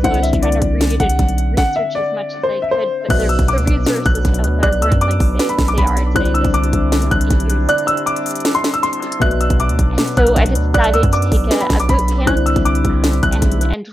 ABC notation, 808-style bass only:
X:1
M:4/4
L:1/16
Q:1/4=157
K:Bphr
V:1 name="808-style bass" clef=bass
C,,3 C,,3 C,,4 C,,2 B,,,4 | z16 | B,,,3 B,,,2 D,, B,,,2 z2 B,,,2 B,,,2 D,,2 | B,,,2 D,, F,,3 B,,,2 z2 B,,,2 B,,,4 |
C,,3 C,,3 C,,4 C,,2 B,,,4 | z16 | B,,,3 B,,,2 D,, B,,,2 z2 B,,,2 B,,,2 D,,2 | B,,,2 D,, F,,3 B,,,2 z2 B,,,2 B,,,4 |
C,,3 C,,3 C,,4 C,,2 B,,,4 |]